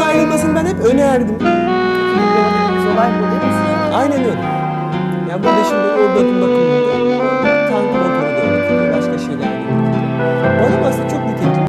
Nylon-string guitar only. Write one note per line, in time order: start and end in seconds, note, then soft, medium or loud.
0.00 0.37 C#3 medium
0.14 0.86 E3 medium
0.14 0.86 A#3 medium
0.14 0.86 C#4 medium
0.38 1.37 F#2 medium
0.89 1.36 E3 soft
0.89 1.36 A#3 soft
0.89 1.36 C#4 medium
1.40 2.38 B2 medium
1.40 2.11 F#3 soft
1.40 2.11 G#3 soft
1.40 2.12 D#4 medium
2.14 2.87 F#3 medium
2.14 2.86 G#3 medium
2.14 2.87 D#4 medium
2.40 3.39 F#2 medium
2.90 3.37 F#3 medium
2.90 3.37 G#3 soft
2.90 3.37 D#4 medium
3.41 4.39 G#2 medium
3.41 3.91 F#3 soft
3.41 3.91 C4 medium
3.41 3.92 F4 medium
4.16 4.88 F#3 soft
4.16 4.88 C4 medium
4.16 4.88 F4 medium
4.42 5.40 D#3 medium
4.92 5.24 F#3 medium
4.92 5.25 C4 medium
4.92 5.25 F4 medium
5.43 6.41 G3 medium
5.43 5.93 B3 soft
5.43 5.92 F#4 soft
5.43 5.93 A4 medium
6.17 6.89 B3 medium
6.17 6.89 F#4 soft
6.17 6.89 A4 medium
6.42 7.40 D3 medium
6.91 7.25 B3 soft
6.91 7.25 F#4 soft
6.91 7.25 A4 medium
7.42 8.40 D3 medium
7.42 7.89 A3 soft
7.42 7.89 C4 soft
7.42 7.89 F4 medium
7.92 8.41 A3 soft
7.92 8.41 C4 soft
7.92 8.41 F4 medium
8.42 9.41 G2 medium
8.42 8.58 F3 soft
8.42 8.58 B3 medium
8.42 8.58 D4 medium
8.68 8.90 F3 medium
8.68 8.90 B3 medium
8.68 8.90 D4 medium
8.93 9.39 F3 soft
8.93 9.39 B3 medium
8.93 9.40 D4 medium
9.41 10.40 C3 medium
9.41 9.89 G3 medium
9.41 9.89 A3 medium
9.41 9.89 E4 medium
9.92 10.43 G3 soft
9.92 10.43 A3 soft
9.92 10.44 E4 medium
10.43 11.41 G2 medium
10.68 11.40 G3 medium
10.68 11.40 A3 medium
10.68 11.40 E4 medium
11.43 11.67 D#3 medium
11.43 11.67 F#3 soft
11.43 11.67 C#4 soft
11.43 11.67 F4 medium